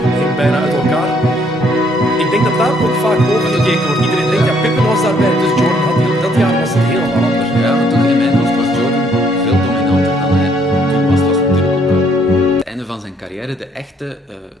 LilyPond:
<<
  \new Staff \with { instrumentName = "Violin section" } { \time 4/4 \key b \mixolydian \tempo 4 = 76 fis''2 b''2 | dis'''4. cis'''8 b''8 b''4. | g''8 eis''4. eis''2 | fis''2. r4 | }
  \new Staff \with { instrumentName = "Violin section" } { \time 4/4 \key b \mixolydian <fis' b'>8 <fis' b'>8 <fis' b'>8 <fis' b'>8 <fis' b'>8 <fis' b'>8 <fis' b'>8 <fis' b'>8 | <fis' b'>8 <fis' b'>8 <fis' b'>8 <fis' b'>8 <fis' b'>8 <fis' b'>8 <fis' b'>8 <fis' b'>8 | <cis' cis''>8 <cis' cis''>8 <cis' cis''>8 <cis' cis''>8 <cis' cis''>8 <cis' cis''>8 <cis' cis''>8 <cis' cis''>8 | <cis' cis''>8 <cis' cis''>8 <cis' cis''>8 <cis' cis''>8 <cis' cis''>8 <cis' cis''>8 <cis' cis''>8 <cis' cis''>8 | }
  \new Staff \with { instrumentName = "French horn section" } { \time 4/4 \key b \mixolydian r1 | r1 | r1 | r2 r8 fis'4. | }
  \new Staff \with { instrumentName = "Ambient pad" } { \time 4/4 \key b \mixolydian << { <dis' b'>1 | <dis' b'>1 | <cis' cis''>1~ | <cis' cis''>1 | } \\ { <dis fis'>1 | <dis fis'>1 | <eis ais'>1 | <cis a'>1 | } >> }
  \new Staff \with { instrumentName = "Viola section" } { \time 4/4 \key b \mixolydian <fis dis'>8 <fis dis'>8 <fis dis'>8 <fis dis'>8 <fis dis'>8 <fis dis'>8 <fis dis'>8 <fis dis'>8 | <fis dis'>8 <fis dis'>8 <fis dis'>8 <fis dis'>8 <fis dis'>8 <fis dis'>8 <fis dis'>8 <fis dis'>8 | <ais cis'>8 <ais cis'>8 <ais cis'>8 <ais cis'>8 <ais cis'>8 <ais cis'>8 <ais cis'>8 <ais cis'>8 | <a cis'>8 <a cis'>8 <a cis'>8 <a cis'>8 <a cis'>8 <a cis'>8 <a cis'>8 <a cis'>8 | }
  \new Staff \with { instrumentName = "Cello section" } { \clef bass \time 4/4 \key b \mixolydian b,8 b,8 b,8 b,8 b,8 b,8 b,8 b,8 | b,8 b,8 b,8 b,8 b,8 b,8 b,8 b,8 | ais,8 ais,8 ais,8 ais,8 ais,8 ais,8 ais,8 ais,8 | fis,8 fis,8 fis,8 fis,8 fis,8 fis,8 fis,8 fis,8 | }
>>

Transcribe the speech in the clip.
hing bijna uit elkaar. Ik denk dat daar ook vaak over Maar toch- gekeken wordt. Iedereen denkt, Ja. Pippen was daarbij, dus Jordan had heel, dat jaar was dat helemaal anders. Hè? Ja, maar toch in mijn hoofd was Jordan veel dominanter dan hij toen was. Het was natuurlijk ook al het einde van zijn carrière, de echte eh,